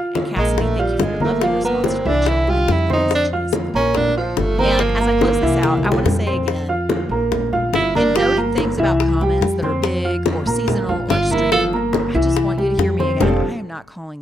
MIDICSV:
0, 0, Header, 1, 5, 480
1, 0, Start_track
1, 0, Tempo, 421053
1, 1618, Time_signature, 4, 2, 24, 8
1, 16163, End_track
2, 0, Start_track
2, 0, Title_t, "Grand piano"
2, 0, Program_c, 0, 0
2, 0, Note_on_c, 0, 65, 78
2, 0, Note_on_c, 0, 77, 71
2, 0, Note_on_c, 0, 89, 72
2, 333, Note_off_c, 0, 65, 0
2, 334, Note_off_c, 0, 77, 0
2, 337, Note_off_c, 0, 89, 0
2, 416, Note_on_c, 0, 70, 74
2, 418, Note_on_c, 0, 58, 75
2, 424, Note_on_c, 0, 82, 71
2, 810, Note_off_c, 0, 70, 0
2, 812, Note_off_c, 0, 58, 0
2, 815, Note_off_c, 0, 82, 0
2, 899, Note_on_c, 0, 65, 71
2, 901, Note_on_c, 0, 77, 75
2, 906, Note_on_c, 0, 89, 72
2, 1292, Note_off_c, 0, 65, 0
2, 1294, Note_off_c, 0, 77, 0
2, 1296, Note_off_c, 0, 89, 0
2, 1376, Note_on_c, 0, 58, 80
2, 1381, Note_on_c, 0, 70, 77
2, 1386, Note_on_c, 0, 82, 71
2, 1574, Note_off_c, 0, 58, 0
2, 1577, Note_off_c, 0, 70, 0
2, 1580, Note_off_c, 0, 82, 0
2, 1628, Note_on_c, 0, 53, 79
2, 1630, Note_on_c, 0, 65, 76
2, 1635, Note_on_c, 0, 77, 84
2, 1821, Note_off_c, 0, 53, 0
2, 1822, Note_off_c, 0, 65, 0
2, 1825, Note_off_c, 0, 77, 0
2, 1871, Note_on_c, 0, 70, 73
2, 1873, Note_on_c, 0, 58, 70
2, 1878, Note_on_c, 0, 82, 75
2, 2260, Note_off_c, 0, 70, 0
2, 2261, Note_off_c, 0, 58, 0
2, 2264, Note_off_c, 0, 82, 0
2, 2338, Note_on_c, 0, 52, 83
2, 2347, Note_on_c, 0, 64, 83
2, 2352, Note_on_c, 0, 76, 84
2, 2732, Note_off_c, 0, 52, 0
2, 2737, Note_off_c, 0, 64, 0
2, 2740, Note_off_c, 0, 76, 0
2, 2828, Note_on_c, 0, 67, 71
2, 2829, Note_on_c, 0, 55, 69
2, 2834, Note_on_c, 0, 79, 72
2, 3218, Note_off_c, 0, 67, 0
2, 3219, Note_off_c, 0, 55, 0
2, 3222, Note_off_c, 0, 79, 0
2, 3302, Note_on_c, 0, 60, 78
2, 3308, Note_on_c, 0, 72, 76
2, 3310, Note_on_c, 0, 84, 78
2, 3695, Note_off_c, 0, 60, 0
2, 3698, Note_off_c, 0, 72, 0
2, 3699, Note_off_c, 0, 84, 0
2, 3794, Note_on_c, 0, 65, 77
2, 3795, Note_on_c, 0, 77, 77
2, 3799, Note_on_c, 0, 89, 75
2, 4182, Note_off_c, 0, 65, 0
2, 4182, Note_off_c, 0, 77, 0
2, 4185, Note_off_c, 0, 89, 0
2, 4267, Note_on_c, 0, 58, 76
2, 4276, Note_on_c, 0, 70, 76
2, 4276, Note_on_c, 0, 82, 81
2, 4658, Note_off_c, 0, 58, 0
2, 4663, Note_off_c, 0, 70, 0
2, 4663, Note_off_c, 0, 82, 0
2, 4753, Note_on_c, 0, 65, 75
2, 4758, Note_on_c, 0, 77, 69
2, 4759, Note_on_c, 0, 89, 68
2, 5141, Note_off_c, 0, 65, 0
2, 5144, Note_off_c, 0, 77, 0
2, 5144, Note_off_c, 0, 89, 0
2, 5227, Note_on_c, 0, 58, 73
2, 5229, Note_on_c, 0, 70, 79
2, 5232, Note_on_c, 0, 82, 74
2, 5420, Note_off_c, 0, 58, 0
2, 5421, Note_off_c, 0, 70, 0
2, 5423, Note_off_c, 0, 82, 0
2, 5470, Note_on_c, 0, 53, 80
2, 5470, Note_on_c, 0, 65, 82
2, 5472, Note_on_c, 0, 77, 78
2, 5662, Note_off_c, 0, 53, 0
2, 5662, Note_off_c, 0, 65, 0
2, 5663, Note_off_c, 0, 77, 0
2, 5705, Note_on_c, 0, 58, 76
2, 5708, Note_on_c, 0, 70, 75
2, 5708, Note_on_c, 0, 82, 75
2, 6095, Note_off_c, 0, 58, 0
2, 6097, Note_off_c, 0, 82, 0
2, 6098, Note_off_c, 0, 70, 0
2, 6183, Note_on_c, 0, 52, 84
2, 6187, Note_on_c, 0, 64, 80
2, 6188, Note_on_c, 0, 76, 87
2, 6574, Note_off_c, 0, 52, 0
2, 6576, Note_off_c, 0, 64, 0
2, 6577, Note_off_c, 0, 76, 0
2, 6666, Note_on_c, 0, 55, 73
2, 6671, Note_on_c, 0, 67, 69
2, 6674, Note_on_c, 0, 79, 68
2, 7056, Note_off_c, 0, 55, 0
2, 7059, Note_off_c, 0, 67, 0
2, 7060, Note_off_c, 0, 79, 0
2, 7143, Note_on_c, 0, 60, 81
2, 7147, Note_on_c, 0, 72, 76
2, 7147, Note_on_c, 0, 84, 71
2, 7533, Note_off_c, 0, 60, 0
2, 7536, Note_off_c, 0, 72, 0
2, 7536, Note_off_c, 0, 84, 0
2, 7622, Note_on_c, 0, 65, 76
2, 7628, Note_on_c, 0, 77, 78
2, 7628, Note_on_c, 0, 89, 75
2, 8013, Note_off_c, 0, 65, 0
2, 8016, Note_off_c, 0, 77, 0
2, 8016, Note_off_c, 0, 89, 0
2, 8102, Note_on_c, 0, 58, 77
2, 8106, Note_on_c, 0, 70, 75
2, 8110, Note_on_c, 0, 82, 71
2, 8493, Note_off_c, 0, 58, 0
2, 8495, Note_off_c, 0, 70, 0
2, 8497, Note_off_c, 0, 82, 0
2, 8580, Note_on_c, 0, 65, 75
2, 8581, Note_on_c, 0, 77, 70
2, 8587, Note_on_c, 0, 89, 75
2, 8971, Note_off_c, 0, 65, 0
2, 8972, Note_off_c, 0, 77, 0
2, 8975, Note_off_c, 0, 89, 0
2, 9065, Note_on_c, 0, 58, 78
2, 9066, Note_on_c, 0, 82, 78
2, 9068, Note_on_c, 0, 70, 79
2, 9257, Note_off_c, 0, 58, 0
2, 9258, Note_off_c, 0, 82, 0
2, 9259, Note_off_c, 0, 70, 0
2, 9305, Note_on_c, 0, 53, 79
2, 9313, Note_on_c, 0, 65, 81
2, 9317, Note_on_c, 0, 77, 80
2, 9497, Note_off_c, 0, 53, 0
2, 9502, Note_off_c, 0, 65, 0
2, 9504, Note_off_c, 0, 77, 0
2, 9546, Note_on_c, 0, 70, 78
2, 9548, Note_on_c, 0, 58, 77
2, 9552, Note_on_c, 0, 82, 78
2, 9934, Note_off_c, 0, 70, 0
2, 9935, Note_off_c, 0, 58, 0
2, 9937, Note_off_c, 0, 82, 0
2, 10023, Note_on_c, 0, 52, 89
2, 10026, Note_on_c, 0, 64, 81
2, 10026, Note_on_c, 0, 76, 85
2, 10412, Note_off_c, 0, 52, 0
2, 10414, Note_off_c, 0, 64, 0
2, 10414, Note_off_c, 0, 76, 0
2, 10499, Note_on_c, 0, 55, 73
2, 10506, Note_on_c, 0, 67, 78
2, 10509, Note_on_c, 0, 79, 76
2, 10890, Note_off_c, 0, 55, 0
2, 10894, Note_off_c, 0, 67, 0
2, 10895, Note_off_c, 0, 79, 0
2, 10982, Note_on_c, 0, 60, 83
2, 10984, Note_on_c, 0, 72, 73
2, 10986, Note_on_c, 0, 84, 81
2, 11371, Note_off_c, 0, 60, 0
2, 11372, Note_off_c, 0, 72, 0
2, 11374, Note_off_c, 0, 84, 0
2, 11450, Note_on_c, 0, 65, 72
2, 11450, Note_on_c, 0, 77, 74
2, 11457, Note_on_c, 0, 89, 74
2, 11844, Note_off_c, 0, 65, 0
2, 11844, Note_off_c, 0, 77, 0
2, 11848, Note_off_c, 0, 89, 0
2, 11931, Note_on_c, 0, 58, 73
2, 11932, Note_on_c, 0, 70, 78
2, 11938, Note_on_c, 0, 82, 78
2, 12324, Note_off_c, 0, 58, 0
2, 12325, Note_off_c, 0, 70, 0
2, 12329, Note_off_c, 0, 82, 0
2, 12411, Note_on_c, 0, 65, 73
2, 12414, Note_on_c, 0, 77, 72
2, 12418, Note_on_c, 0, 89, 69
2, 12804, Note_off_c, 0, 65, 0
2, 12806, Note_off_c, 0, 77, 0
2, 12808, Note_off_c, 0, 89, 0
2, 12894, Note_on_c, 0, 58, 78
2, 12901, Note_on_c, 0, 70, 83
2, 12901, Note_on_c, 0, 82, 77
2, 13089, Note_off_c, 0, 58, 0
2, 13093, Note_off_c, 0, 70, 0
2, 13093, Note_off_c, 0, 82, 0
2, 13136, Note_on_c, 0, 53, 85
2, 13140, Note_on_c, 0, 65, 82
2, 13143, Note_on_c, 0, 77, 82
2, 13330, Note_off_c, 0, 53, 0
2, 13333, Note_off_c, 0, 65, 0
2, 13334, Note_off_c, 0, 77, 0
2, 13374, Note_on_c, 0, 58, 79
2, 13379, Note_on_c, 0, 70, 81
2, 13381, Note_on_c, 0, 82, 80
2, 13766, Note_off_c, 0, 58, 0
2, 13769, Note_off_c, 0, 70, 0
2, 13770, Note_off_c, 0, 82, 0
2, 13848, Note_on_c, 0, 52, 85
2, 13851, Note_on_c, 0, 64, 93
2, 13851, Note_on_c, 0, 76, 91
2, 14242, Note_off_c, 0, 52, 0
2, 14244, Note_off_c, 0, 64, 0
2, 14244, Note_off_c, 0, 76, 0
2, 14337, Note_on_c, 0, 55, 74
2, 14341, Note_on_c, 0, 67, 76
2, 14341, Note_on_c, 0, 79, 71
2, 14728, Note_off_c, 0, 55, 0
2, 14730, Note_off_c, 0, 67, 0
2, 14730, Note_off_c, 0, 79, 0
2, 14809, Note_on_c, 0, 60, 81
2, 14814, Note_on_c, 0, 72, 79
2, 14817, Note_on_c, 0, 84, 85
2, 15006, Note_off_c, 0, 60, 0
2, 15009, Note_off_c, 0, 72, 0
2, 15011, Note_off_c, 0, 84, 0
2, 15055, Note_on_c, 0, 53, 91
2, 15057, Note_on_c, 0, 62, 82
2, 15059, Note_on_c, 0, 60, 87
2, 15061, Note_on_c, 0, 65, 85
2, 15066, Note_on_c, 0, 69, 98
2, 15067, Note_on_c, 0, 67, 84
2, 15276, Note_off_c, 0, 53, 0
2, 15277, Note_off_c, 0, 62, 0
2, 15278, Note_off_c, 0, 60, 0
2, 15279, Note_off_c, 0, 65, 0
2, 15282, Note_off_c, 0, 67, 0
2, 15282, Note_off_c, 0, 69, 0
2, 16163, End_track
3, 0, Start_track
3, 0, Title_t, "Tenor saxophone"
3, 0, Program_c, 1, 66
3, 437, Note_on_c, 1, 56, 85
3, 687, Note_on_c, 1, 57, 90
3, 704, Note_off_c, 1, 56, 0
3, 906, Note_on_c, 1, 55, 81
3, 924, Note_off_c, 1, 57, 0
3, 1173, Note_on_c, 1, 56, 71
3, 1190, Note_off_c, 1, 55, 0
3, 1395, Note_off_c, 1, 56, 0
3, 1416, Note_on_c, 1, 57, 74
3, 1658, Note_on_c, 1, 58, 81
3, 1676, Note_off_c, 1, 57, 0
3, 1868, Note_off_c, 1, 58, 0
3, 1875, Note_on_c, 1, 59, 86
3, 2118, Note_on_c, 1, 60, 84
3, 2135, Note_off_c, 1, 59, 0
3, 2371, Note_on_c, 1, 62, 100
3, 2388, Note_off_c, 1, 60, 0
3, 2603, Note_on_c, 1, 64, 88
3, 2620, Note_off_c, 1, 62, 0
3, 2843, Note_on_c, 1, 65, 97
3, 2860, Note_off_c, 1, 64, 0
3, 3096, Note_on_c, 1, 64, 88
3, 3113, Note_off_c, 1, 65, 0
3, 3318, Note_off_c, 1, 64, 0
3, 3338, Note_on_c, 1, 63, 90
3, 3543, Note_off_c, 1, 63, 0
3, 3587, Note_on_c, 1, 62, 90
3, 3717, Note_off_c, 1, 62, 0
3, 4284, Note_on_c, 1, 61, 101
3, 4521, Note_on_c, 1, 62, 108
3, 4538, Note_off_c, 1, 61, 0
3, 4750, Note_off_c, 1, 62, 0
3, 4759, Note_on_c, 1, 53, 72
3, 4998, Note_on_c, 1, 57, 92
3, 5015, Note_off_c, 1, 53, 0
3, 5229, Note_on_c, 1, 60, 111
3, 5247, Note_off_c, 1, 57, 0
3, 5475, Note_on_c, 1, 58, 91
3, 5492, Note_off_c, 1, 60, 0
3, 6905, Note_off_c, 1, 58, 0
3, 8835, Note_on_c, 1, 64, 91
3, 9048, Note_off_c, 1, 64, 0
3, 9072, Note_on_c, 1, 62, 94
3, 9303, Note_on_c, 1, 67, 104
3, 9320, Note_off_c, 1, 62, 0
3, 9538, Note_off_c, 1, 67, 0
3, 12654, Note_on_c, 1, 65, 90
3, 12894, Note_on_c, 1, 64, 90
3, 12911, Note_off_c, 1, 65, 0
3, 13128, Note_off_c, 1, 64, 0
3, 13134, Note_on_c, 1, 69, 100
3, 13277, Note_off_c, 1, 69, 0
3, 16163, End_track
4, 0, Start_track
4, 0, Title_t, "Upright bass"
4, 0, Program_c, 2, 32
4, 413, Note_on_c, 2, 34, 96
4, 1090, Note_off_c, 2, 34, 0
4, 1137, Note_on_c, 2, 31, 85
4, 2269, Note_off_c, 2, 31, 0
4, 2341, Note_on_c, 2, 36, 97
4, 3015, Note_off_c, 2, 36, 0
4, 3060, Note_on_c, 2, 41, 87
4, 4190, Note_off_c, 2, 41, 0
4, 4260, Note_on_c, 2, 34, 92
4, 4934, Note_off_c, 2, 34, 0
4, 4980, Note_on_c, 2, 31, 91
4, 6109, Note_off_c, 2, 31, 0
4, 6178, Note_on_c, 2, 36, 93
4, 6852, Note_off_c, 2, 36, 0
4, 6897, Note_on_c, 2, 41, 89
4, 8026, Note_off_c, 2, 41, 0
4, 8087, Note_on_c, 2, 34, 90
4, 8765, Note_off_c, 2, 34, 0
4, 8812, Note_on_c, 2, 31, 87
4, 9942, Note_off_c, 2, 31, 0
4, 10007, Note_on_c, 2, 36, 93
4, 10684, Note_off_c, 2, 36, 0
4, 10728, Note_on_c, 2, 41, 90
4, 11859, Note_off_c, 2, 41, 0
4, 11924, Note_on_c, 2, 34, 96
4, 12601, Note_off_c, 2, 34, 0
4, 12637, Note_on_c, 2, 31, 94
4, 13774, Note_off_c, 2, 31, 0
4, 13844, Note_on_c, 2, 36, 97
4, 14522, Note_off_c, 2, 36, 0
4, 14564, Note_on_c, 2, 41, 94
4, 14991, Note_off_c, 2, 41, 0
4, 15049, Note_on_c, 2, 29, 98
4, 15273, Note_off_c, 2, 29, 0
4, 16163, End_track
5, 0, Start_track
5, 0, Title_t, "Drums"
5, 173, Note_on_c, 9, 60, 58
5, 173, Note_on_c, 9, 63, 85
5, 287, Note_off_c, 9, 60, 0
5, 287, Note_off_c, 9, 63, 0
5, 420, Note_on_c, 9, 63, 34
5, 534, Note_off_c, 9, 63, 0
5, 655, Note_on_c, 9, 63, 34
5, 655, Note_on_c, 9, 64, 83
5, 659, Note_on_c, 9, 60, 70
5, 769, Note_off_c, 9, 63, 0
5, 769, Note_off_c, 9, 64, 0
5, 773, Note_off_c, 9, 60, 0
5, 899, Note_on_c, 9, 63, 33
5, 1013, Note_off_c, 9, 63, 0
5, 1132, Note_on_c, 9, 63, 83
5, 1135, Note_on_c, 9, 60, 70
5, 1135, Note_on_c, 9, 61, 82
5, 1246, Note_off_c, 9, 63, 0
5, 1249, Note_off_c, 9, 60, 0
5, 1249, Note_off_c, 9, 61, 0
5, 1372, Note_on_c, 9, 63, 81
5, 1486, Note_off_c, 9, 63, 0
5, 1610, Note_on_c, 9, 63, 35
5, 1613, Note_on_c, 9, 60, 75
5, 1724, Note_off_c, 9, 63, 0
5, 1727, Note_off_c, 9, 60, 0
5, 1852, Note_on_c, 9, 63, 35
5, 1859, Note_on_c, 9, 60, 34
5, 1966, Note_off_c, 9, 63, 0
5, 1973, Note_off_c, 9, 60, 0
5, 2095, Note_on_c, 9, 63, 93
5, 2100, Note_on_c, 9, 60, 59
5, 2209, Note_off_c, 9, 63, 0
5, 2214, Note_off_c, 9, 60, 0
5, 2576, Note_on_c, 9, 63, 33
5, 2582, Note_on_c, 9, 60, 72
5, 2690, Note_off_c, 9, 63, 0
5, 2696, Note_off_c, 9, 60, 0
5, 2819, Note_on_c, 9, 60, 31
5, 2824, Note_on_c, 9, 63, 35
5, 2933, Note_off_c, 9, 60, 0
5, 2938, Note_off_c, 9, 63, 0
5, 3060, Note_on_c, 9, 60, 67
5, 3060, Note_on_c, 9, 61, 77
5, 3065, Note_on_c, 9, 63, 35
5, 3174, Note_off_c, 9, 60, 0
5, 3174, Note_off_c, 9, 61, 0
5, 3179, Note_off_c, 9, 63, 0
5, 3303, Note_on_c, 9, 60, 37
5, 3310, Note_on_c, 9, 63, 81
5, 3417, Note_off_c, 9, 60, 0
5, 3424, Note_off_c, 9, 63, 0
5, 3543, Note_on_c, 9, 60, 75
5, 3544, Note_on_c, 9, 63, 35
5, 3657, Note_off_c, 9, 60, 0
5, 3658, Note_off_c, 9, 63, 0
5, 3781, Note_on_c, 9, 63, 36
5, 3895, Note_off_c, 9, 63, 0
5, 4022, Note_on_c, 9, 60, 65
5, 4024, Note_on_c, 9, 63, 86
5, 4136, Note_off_c, 9, 60, 0
5, 4138, Note_off_c, 9, 63, 0
5, 4273, Note_on_c, 9, 63, 34
5, 4387, Note_off_c, 9, 63, 0
5, 4499, Note_on_c, 9, 60, 68
5, 4513, Note_on_c, 9, 63, 34
5, 4513, Note_on_c, 9, 64, 83
5, 4613, Note_off_c, 9, 60, 0
5, 4627, Note_off_c, 9, 63, 0
5, 4627, Note_off_c, 9, 64, 0
5, 4748, Note_on_c, 9, 63, 33
5, 4862, Note_off_c, 9, 63, 0
5, 4981, Note_on_c, 9, 60, 67
5, 4981, Note_on_c, 9, 61, 83
5, 4988, Note_on_c, 9, 63, 82
5, 5095, Note_off_c, 9, 60, 0
5, 5095, Note_off_c, 9, 61, 0
5, 5102, Note_off_c, 9, 63, 0
5, 5230, Note_on_c, 9, 63, 78
5, 5344, Note_off_c, 9, 63, 0
5, 5461, Note_on_c, 9, 60, 73
5, 5575, Note_off_c, 9, 60, 0
5, 5706, Note_on_c, 9, 60, 34
5, 5712, Note_on_c, 9, 63, 35
5, 5820, Note_off_c, 9, 60, 0
5, 5826, Note_off_c, 9, 63, 0
5, 5941, Note_on_c, 9, 60, 58
5, 5947, Note_on_c, 9, 63, 95
5, 6055, Note_off_c, 9, 60, 0
5, 6061, Note_off_c, 9, 63, 0
5, 6422, Note_on_c, 9, 60, 70
5, 6428, Note_on_c, 9, 63, 70
5, 6536, Note_off_c, 9, 60, 0
5, 6542, Note_off_c, 9, 63, 0
5, 6582, Note_on_c, 9, 63, 76
5, 6664, Note_on_c, 9, 60, 32
5, 6696, Note_off_c, 9, 63, 0
5, 6745, Note_on_c, 9, 63, 109
5, 6778, Note_off_c, 9, 60, 0
5, 6859, Note_off_c, 9, 63, 0
5, 6905, Note_on_c, 9, 60, 69
5, 6905, Note_on_c, 9, 61, 86
5, 6905, Note_on_c, 9, 64, 97
5, 7019, Note_off_c, 9, 60, 0
5, 7019, Note_off_c, 9, 61, 0
5, 7019, Note_off_c, 9, 64, 0
5, 7148, Note_on_c, 9, 60, 35
5, 7221, Note_on_c, 9, 64, 67
5, 7262, Note_off_c, 9, 60, 0
5, 7335, Note_off_c, 9, 64, 0
5, 7383, Note_on_c, 9, 63, 34
5, 7386, Note_on_c, 9, 60, 78
5, 7497, Note_off_c, 9, 63, 0
5, 7500, Note_off_c, 9, 60, 0
5, 7619, Note_on_c, 9, 63, 35
5, 7733, Note_off_c, 9, 63, 0
5, 7859, Note_on_c, 9, 63, 94
5, 7864, Note_on_c, 9, 60, 59
5, 7973, Note_off_c, 9, 63, 0
5, 7978, Note_off_c, 9, 60, 0
5, 8108, Note_on_c, 9, 63, 34
5, 8222, Note_off_c, 9, 63, 0
5, 8343, Note_on_c, 9, 60, 66
5, 8349, Note_on_c, 9, 63, 34
5, 8349, Note_on_c, 9, 64, 82
5, 8457, Note_off_c, 9, 60, 0
5, 8463, Note_off_c, 9, 63, 0
5, 8463, Note_off_c, 9, 64, 0
5, 8583, Note_on_c, 9, 63, 35
5, 8583, Note_on_c, 9, 64, 73
5, 8697, Note_off_c, 9, 63, 0
5, 8697, Note_off_c, 9, 64, 0
5, 8818, Note_on_c, 9, 60, 69
5, 8818, Note_on_c, 9, 61, 81
5, 8826, Note_on_c, 9, 63, 86
5, 8932, Note_off_c, 9, 60, 0
5, 8932, Note_off_c, 9, 61, 0
5, 8940, Note_off_c, 9, 63, 0
5, 9065, Note_on_c, 9, 63, 83
5, 9179, Note_off_c, 9, 63, 0
5, 9298, Note_on_c, 9, 60, 80
5, 9314, Note_on_c, 9, 63, 36
5, 9412, Note_off_c, 9, 60, 0
5, 9428, Note_off_c, 9, 63, 0
5, 9541, Note_on_c, 9, 60, 35
5, 9552, Note_on_c, 9, 63, 34
5, 9655, Note_off_c, 9, 60, 0
5, 9666, Note_off_c, 9, 63, 0
5, 9779, Note_on_c, 9, 60, 57
5, 9781, Note_on_c, 9, 63, 94
5, 9893, Note_off_c, 9, 60, 0
5, 9895, Note_off_c, 9, 63, 0
5, 10256, Note_on_c, 9, 63, 33
5, 10261, Note_on_c, 9, 60, 76
5, 10370, Note_off_c, 9, 63, 0
5, 10375, Note_off_c, 9, 60, 0
5, 10496, Note_on_c, 9, 63, 37
5, 10501, Note_on_c, 9, 60, 35
5, 10610, Note_off_c, 9, 63, 0
5, 10615, Note_off_c, 9, 60, 0
5, 10733, Note_on_c, 9, 63, 34
5, 10743, Note_on_c, 9, 60, 72
5, 10743, Note_on_c, 9, 61, 80
5, 10847, Note_off_c, 9, 63, 0
5, 10857, Note_off_c, 9, 60, 0
5, 10857, Note_off_c, 9, 61, 0
5, 10972, Note_on_c, 9, 63, 81
5, 10977, Note_on_c, 9, 60, 37
5, 11086, Note_off_c, 9, 63, 0
5, 11091, Note_off_c, 9, 60, 0
5, 11212, Note_on_c, 9, 60, 81
5, 11213, Note_on_c, 9, 63, 34
5, 11326, Note_off_c, 9, 60, 0
5, 11327, Note_off_c, 9, 63, 0
5, 11450, Note_on_c, 9, 63, 35
5, 11564, Note_off_c, 9, 63, 0
5, 11692, Note_on_c, 9, 60, 66
5, 11695, Note_on_c, 9, 63, 92
5, 11806, Note_off_c, 9, 60, 0
5, 11809, Note_off_c, 9, 63, 0
5, 11937, Note_on_c, 9, 63, 33
5, 12051, Note_off_c, 9, 63, 0
5, 12173, Note_on_c, 9, 60, 71
5, 12173, Note_on_c, 9, 63, 38
5, 12173, Note_on_c, 9, 64, 89
5, 12287, Note_off_c, 9, 60, 0
5, 12287, Note_off_c, 9, 63, 0
5, 12287, Note_off_c, 9, 64, 0
5, 12413, Note_on_c, 9, 63, 37
5, 12413, Note_on_c, 9, 64, 77
5, 12527, Note_off_c, 9, 63, 0
5, 12527, Note_off_c, 9, 64, 0
5, 12654, Note_on_c, 9, 63, 86
5, 12657, Note_on_c, 9, 60, 75
5, 12657, Note_on_c, 9, 61, 87
5, 12768, Note_off_c, 9, 63, 0
5, 12771, Note_off_c, 9, 60, 0
5, 12771, Note_off_c, 9, 61, 0
5, 12887, Note_on_c, 9, 63, 79
5, 13001, Note_off_c, 9, 63, 0
5, 13128, Note_on_c, 9, 63, 36
5, 13132, Note_on_c, 9, 60, 77
5, 13242, Note_off_c, 9, 63, 0
5, 13246, Note_off_c, 9, 60, 0
5, 13367, Note_on_c, 9, 63, 36
5, 13374, Note_on_c, 9, 60, 37
5, 13481, Note_off_c, 9, 63, 0
5, 13488, Note_off_c, 9, 60, 0
5, 13600, Note_on_c, 9, 63, 93
5, 13617, Note_on_c, 9, 60, 61
5, 13714, Note_off_c, 9, 63, 0
5, 13731, Note_off_c, 9, 60, 0
5, 14093, Note_on_c, 9, 63, 35
5, 14097, Note_on_c, 9, 60, 75
5, 14207, Note_off_c, 9, 63, 0
5, 14211, Note_off_c, 9, 60, 0
5, 14336, Note_on_c, 9, 63, 36
5, 14347, Note_on_c, 9, 60, 34
5, 14450, Note_off_c, 9, 63, 0
5, 14461, Note_off_c, 9, 60, 0
5, 14578, Note_on_c, 9, 63, 38
5, 14582, Note_on_c, 9, 60, 73
5, 14582, Note_on_c, 9, 61, 83
5, 14692, Note_off_c, 9, 63, 0
5, 14696, Note_off_c, 9, 60, 0
5, 14696, Note_off_c, 9, 61, 0
5, 14812, Note_on_c, 9, 63, 76
5, 14821, Note_on_c, 9, 60, 36
5, 14926, Note_off_c, 9, 63, 0
5, 14935, Note_off_c, 9, 60, 0
5, 15054, Note_on_c, 9, 61, 113
5, 15059, Note_on_c, 9, 64, 104
5, 15168, Note_off_c, 9, 61, 0
5, 15173, Note_off_c, 9, 64, 0
5, 16163, End_track
0, 0, End_of_file